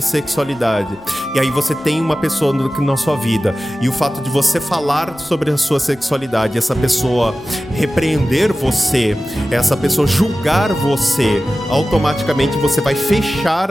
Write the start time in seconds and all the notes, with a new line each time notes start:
Already playing: F3 A3 C4 F4 C5 F5
0.00 G5
0.10 C4 A5
0.27 C5
0.34 A#5
0.43 F4
0.58 G4 A5
0.74 F4
0.89 C5
1.05 C3 G3 C4 E5 D6
1.21 G4
1.37 C4
1.53 D4 C6
1.68 C4
1.84 G4
1.89 A#5
1.99 G3 C6
2.16 G4
2.23 D6
2.31 C4
2.47 D4 C6
2.63 C4
2.79 G4
2.93 G2 G3 A#3 D5 A5
3.10 G4
3.26 A#3
3.40 A#3 C4 D5 G5
3.57 A#3
3.73 G4
3.78 F5
3.88 D3 A#3 D5 G5
4.04 G4
4.12 A5
4.20 A#3
4.35 A#3 C4 D5 A#5
4.52 A#3
4.67 G4
4.72 F5
4.82 C3 C4 E5 G5
5.00 G4
5.16 C4
5.30 C4 D4 E5
5.48 C4
5.64 G4 F5
5.78 F#2 F#3 A#3 E5 F#5
5.96 A#4
6.02 C#4 C#5
6.12 C#4
6.27 D#4 F#4 F#5
6.44 C#4
6.60 A#4
6.75 B1 B2 D#3 F#3 F#4 F#5, concert bass drum, crash
6.92 B4
6.99 B1 B2 F#3 B3, snare
7.07 D#4
7.21 C#4 G#4 G#5, concert bass drum, snare
7.35 D#4, snare
7.45 B1 B2 D#3 F#3 F#4 F#5, snare
7.54 B4
7.69 E1 E2 E3 G#3 B3 G#4 G#5, concert bass drum, snare
7.85 B4
7.93 E1 E2 B3 E4
8.16 E1 E2 E3 G#3 C#4 F#4 A#4 A#5, concert bass drum
8.33 G#4
8.40 E1 E2 G#3 B3, snare
8.48 B4 G#5
8.52 G#4 G#5
8.63 C#2 C#3 E3 C#4 D#4 F#4 F#5, concert bass drum, snare
8.80 C#5
8.88 C#2 G#3 E4
8.96 G#4, snare
9.10 E4 F#4 E5, concert bass drum, snare
9.27 G#4
9.35 C#2 E3 C#4
9.42 C#5 E5
9.46 E4 E5
9.57 F#1 F#2 A#3 C#4 F#4 F#5, concert bass drum, snare
9.73 C#5
9.80 F#1 F#2 C#4 F#4 F#5, snare
9.89 F#4, snare
10.04 F#1 F#2 F#3 A#3 E4 A#4 A#5, concert bass drum
10.20 F#4
10.28 F#1 F#2 A#3 C#4, snare
10.37 C#5
10.50 G#1 G#2 D#3 G#3 C#4 A#4 A#5, concert bass drum
10.68 G#4
10.76 G#1 G#2 D#3 B3, snare
10.84 D#4
10.99 B4 B5, concert bass drum, snare
11.11 snare
11.15 D#4
11.21 G#1 G#2 D#3 G#3 A#4 A#5, snare
11.31 G#4
11.44 G#1 G#2 D#3 B3 B4 B5, concert bass drum, snare
11.62 G#4
11.69 G#1 G#2 G#3 D#4
11.78 D#4
11.92 G#1 G#2 D#3 G#3 C#4 C#5 C#6, concert bass drum
12.09 D#4
12.16 G#1 G#2 D#3 B3, snare
12.24 G#4 B5
12.29 B4 B5
12.39 C#2 C#3 G#3 C#4 A#4 A#5, concert bass drum, snare
12.55 G#4
12.63 C#2 C#3 C#4
12.70 E4
12.75 snare
12.86 D#4 G#4 G#5, concert bass drum, snare
13.01 E4
13.09 C#2 C#3 G#3
13.17 G#4 G#5
13.22 G#4 G#5
13.32 C#2 C#3 G#3 C#4 A#4 A#5, concert bass drum, snare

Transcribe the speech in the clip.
sexualidade. E aí você tem uma pessoa no, na sua vida e o fato de você falar sobre a sua sexualidade, essa pessoa repreender você, essa pessoa julgar você, automaticamente você vai fechar